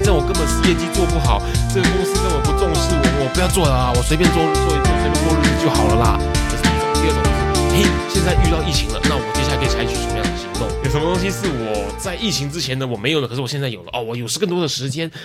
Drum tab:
HH |x-oxx-oxx-oxx-ox|x-oxx-oxx-oxx-ox|x-oxx-oxx-oxx-ox|x-oxx-oxx-oxx-ox|
TB |xxxxxxxxxxxxxxxx|xxxxxxxxxxxxxxxx|xxxxxxxxxxxxxxxx|xxxxxxxxxxxxxxxx|
CP |----x-------x---|----x-------x---|----x-------x---|----x-------x---|
SD |----o-------o---|----o-------o---|----o-------o---|----o-------o---|
BD |o------oo-o-----|o------oo-o-----|o------oo-o-----|o------oo-o-----|

HH |x-oxx-oxx-oxx-ox|x-oxx-oxx-oxx-ox|
TB |xxxxxxxxxxxxxxxx|xxxxxxxxxxxxxxxx|
CP |----x-------x---|----x-------x---|
SD |----o-------o---|----o-------o---|
BD |o------oo-o-----|o------oo-o-----|